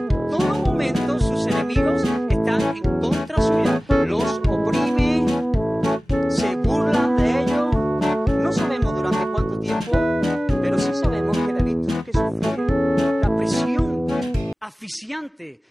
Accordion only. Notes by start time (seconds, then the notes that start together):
0.38 E3 G#3 B3
0.93 E3 G#3 B3
1.49 E3 A3 C#4
2.04 E3 A3 C#4
2.59 E3 A3 C#4
3.11 E3 A3 C#4
3.65 E3 A3 C#4
4.18 E3 A3 C#4
4.71 E3 A3 C#4
5.26 E3 A3 C#4
5.82 E3 A3 C#4
6.37 E3 A3 C#4
6.93 E3 A3 C#4
7.47 E3 A3 C#4
8.00 F#3 A3 D4
8.55 F#3 A3 D4
9.10 F#3 A3 D4
9.67 F#3 A3 D4
10.22 E3 G#3 B3
10.77 E3 G#3 B3
11.33 E3 G#3 B3
11.88 E3 G#3 B3
12.42 E3 A3 C#4
12.98 E3 A3 C#4
13.52 E3 A3 C#4
14.08 E3 A3 C#4